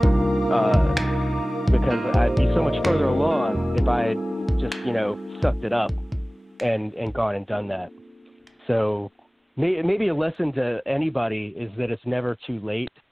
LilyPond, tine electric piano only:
\new Staff \with { instrumentName = "Tine electric piano" } { \time 4/4 \key f \mixolydian \tempo 4 = 64 << { r2 r16 <g' c''>16 <a' d''>16 <bes' ees''>8 r8. | r1 | r2. <a' d''>16 <g' c''>16 <f' bes'>16 <d' a'>16 | } \\ { <g d' ees' f' bes'>4. r4. <gis cis' e' fis' ais'>4 | <g c' ees' f' aes' a'>1 | <bes c' d' f' a'>1 | } >> }